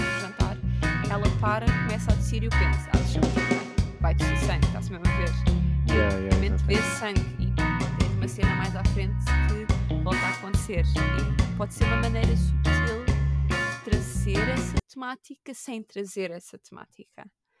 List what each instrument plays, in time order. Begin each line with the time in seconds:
0.00 clean electric guitar A#2 G#3 C#4 F4
0.20 closed hi-hat
0.40 clean electric guitar B2, kick, closed hi-hat
0.63 fingered electric bass B1
0.83 fingered electric bass A#1, clean electric guitar D#3 B3 D#4 F#4, closed hi-hat
1.04 clean electric guitar C#3, closed hi-hat
1.25 fingered electric bass G#1, clean electric guitar B2, kick, cross-stick, closed hi-hat
1.46 clean electric guitar B2
1.67 fingered electric bass A#1, clean electric guitar C#3 B3 D#4 F#4, kick, closed hi-hat
1.89 closed hi-hat
2.10 fingered electric bass B1, kick, closed hi-hat
2.51 fingered electric bass C#2, clean electric guitar B3 D#4 F#4, closed hi-hat
2.73 muted clean electric guitar stroke, closed hi-hat
2.94 fingered electric bass B1, kick, snare
3.15 clean electric guitar D#3
3.23 snare
3.36 clean electric guitar B2 B3 D#4 F#4, snare
3.51 snare
3.78 kick, closed hi-hat
4.01 fingered electric bass C#2
4.20 fingered electric bass B1, clean electric guitar D#3 G#3 C#4 F4, closed hi-hat
4.42 clean electric guitar C#3, cross-stick, closed hi-hat
4.62 fingered electric bass A#1, kick, cross-stick, closed hi-hat
5.05 fingered electric bass B1, clean electric guitar G#3 C#4 F4, kick, closed hi-hat
5.27 closed hi-hat
5.47 fingered electric bass C#2, clean electric guitar F3, kick, closed hi-hat
5.89 fingered electric bass D#2, clean electric guitar D#3 G#3 C#4 F4, closed hi-hat
6.10 muted clean electric guitar stroke, closed hi-hat
6.31 fingered electric bass C#2, clean electric guitar C#3, kick, cross-stick, closed hi-hat
6.74 clean electric guitar A#2 G#3 C#4 F4, cross-stick, open hi-hat
6.96 closed hi-hat
7.16 clean electric guitar B2, kick, closed hi-hat
7.39 fingered electric bass B1
7.58 fingered electric bass A#1, clean electric guitar D#3 B3 D#4 F#4, closed hi-hat
7.80 clean electric guitar C#3, cross-stick, closed hi-hat
8.00 fingered electric bass G#1, clean electric guitar B2, kick, cross-stick, closed hi-hat
8.22 clean electric guitar B2
8.42 fingered electric bass A#1, clean electric guitar C#3 B3 D#4 F#4, kick, closed hi-hat
8.65 closed hi-hat
8.85 fingered electric bass B1, kick, closed hi-hat
9.27 fingered electric bass C#2, clean electric guitar B3 D#4 F#4, closed hi-hat
9.48 muted clean electric guitar stroke, closed hi-hat
9.69 fingered electric bass B1, kick, cross-stick, closed hi-hat
9.91 clean electric guitar D#3
10.11 clean electric guitar B2 B3 D#4 F#4, open hi-hat
10.34 closed hi-hat
10.54 kick, closed hi-hat
10.77 fingered electric bass C#2
10.96 fingered electric bass B1, clean electric guitar D#3 G#3 C#4 F4, closed hi-hat
11.18 clean electric guitar C#3, closed hi-hat
11.39 fingered electric bass A#1, kick, cross-stick, closed hi-hat
11.81 fingered electric bass B1, clean electric guitar G#3 C#4 F4, kick, closed hi-hat
12.03 closed hi-hat
12.23 fingered electric bass C#2, clean electric guitar F3, kick, closed hi-hat
12.65 fingered electric bass D#2, clean electric guitar D#3 G#3 C#4 F4, closed hi-hat
12.87 muted clean electric guitar stroke, closed hi-hat
13.08 fingered electric bass C#2, clean electric guitar C#3, kick, cross-stick, closed hi-hat
13.50 clean electric guitar A#2 G#3 C#4 F4, cross-stick, open hi-hat
13.72 closed hi-hat
13.93 clean electric guitar B2, kick, closed hi-hat
14.15 fingered electric bass B1
14.35 fingered electric bass A#1, clean electric guitar D#3 B3 D#4 F#4, closed hi-hat
14.56 clean electric guitar A#2, cross-stick, closed hi-hat